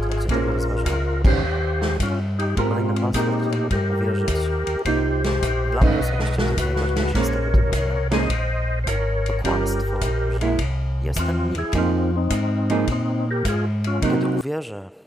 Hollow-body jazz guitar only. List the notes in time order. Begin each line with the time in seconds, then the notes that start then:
0.30 A#3 C#4 G#4 C5
1.25 D#3 C#4 G4 C5
2.57 G#3 C4 G4 A#4
3.15 G#3 C4 G4 A#4
4.87 A#3 D#4 F4
5.82 A3 C#4 D#4
7.15 A#3 C#4 G#4 C5
8.11 A#3 C#4 G#4 C5
9.44 G3 C#4 F4 A#4
10.41 G#3 A#3 E4
11.74 F3 A#3 D#4 G#4
12.70 F3 A#3 D#4 G#4
14.02 F#3 A#3 D#4